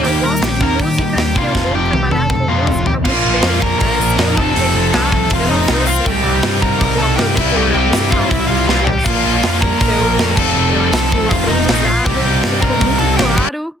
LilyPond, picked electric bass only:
\new Staff \with { instrumentName = "Picked electric bass" } { \clef bass \time 4/4 \key c \dorian \tempo 4 = 160 ees,8 ees,8 bes,,8 ees,8 ees4 ees,8 c8 | f,,8 f,,8 c,8 f,,8 f,4 f,,8 ees,8 | bes,,8 bes,,8 f,4 bes,,8 bes,,8 f,8 f,,8 | f,,8 f,,8 c,4 f,,8 f,,8 c,4 |
c,8 c,8 g,4 c,8 c,8 g,8 c,8 | c,8 c,8 g,4 c,8 c,8 c,4 | bes,,8 bes,,8 f,4 bes,,8 bes,,8 f,8 f,,8 | f,,8 f,,8 c,4 f,,8 f,,8 bes,,4 |
c,8 c,8 g,4 c,8 c,8 a,,8 g,,8 | }